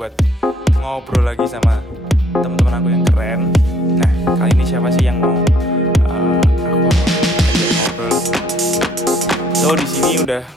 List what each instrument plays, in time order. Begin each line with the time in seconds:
0.19 ambient pad F3 C4 F4 G#4, kick
0.36 ambient pad A#4
0.43 synth stab C4 F4 G#4
0.61 ambient pad D#5
0.67 kick
1.09 ambient pad G#5
1.15 kick
1.39 synth stab C4 F4 G#4
1.63 kick
2.11 kick
2.35 synth stab C4 F4 G#4
2.59 kick
3.07 kick
3.55 kick
4.03 kick
4.27 synth stab C4 F4 G#4
4.51 kick
4.99 kick
5.23 synth stab C4 F4 G#4
5.47 kick
5.95 kick
6.43 kick
6.91 kick, snare, reverse cymbal
7.07 snare
7.23 snare
7.39 kick, snare
7.55 snare
7.71 snare
7.87 ambient pad F3 C4 G#4, kick, clap, riser
8.11 synth stab C4 F4 G#4, open hi-hat
8.25 closed hi-hat
8.35 kick, clap
8.49 closed hi-hat
8.59 open hi-hat
8.73 closed hi-hat
8.83 kick, clap
8.97 closed hi-hat
9.07 synth stab C4 F4 G#4, open hi-hat
9.21 closed hi-hat
9.31 kick, clap
9.55 open hi-hat
9.69 closed hi-hat, high woodblock
9.79 kick, clap
9.93 open hi-hat
10.03 synth stab C4 F4 G#4, open hi-hat
10.17 closed hi-hat